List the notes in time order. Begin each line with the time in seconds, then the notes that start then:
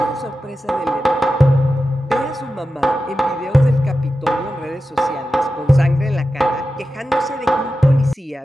0.33 darbuka ka
0.69 darbuka tek
0.87 darbuka ka
1.05 darbuka tek
1.22 darbuka ka
1.41 darbuka dum
1.77 darbuka ka
2.11 darbuka tek
2.48 darbuka ka
2.83 darbuka tek
3.19 darbuka tek
3.55 darbuka dum
3.91 darbuka ka
4.27 darbuka tek
4.63 darbuka ka
4.98 darbuka tek
5.34 darbuka tek
5.69 darbuka dum
6.05 darbuka ka
6.41 darbuka tek
6.76 darbuka ka
7.12 darbuka tek
7.47 darbuka tek
7.83 darbuka dum